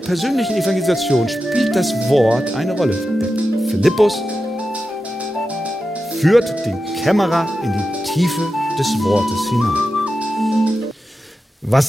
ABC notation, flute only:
X:1
M:12/8
L:1/8
Q:3/8=132
K:Gmix
V:1 name="Flute"
z g f e2 e f2 d d2 f | e2 d2 z e c4 z2 | z c' a g2 g a2 g g2 a | g2 f2 z g e2 g3 b |
a2 g3 a b2 a3 b- | b2 b d'2 d' a4 z2 |]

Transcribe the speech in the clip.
persönlichen Evangelisation spielt das Wort eine Rolle. Der Philippus führt den Kämmerer in die Tiefe des Wortes hinein. Was